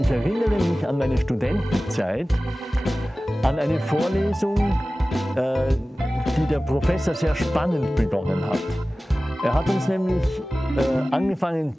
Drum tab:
HH |x---x---x---x---|x---x---x---x---|x---x---x---x---|x---x---x---x---|
SD |----o-------o---|----o----o--o---|----o-------o---|----o-------oo-o|
BD |o--o----o-------|o--o----o-------|oo-o----o-------|o--o----o-------|

HH |x---x---x---x---|
SD |----o-------o---|
BD |o--o----o-------|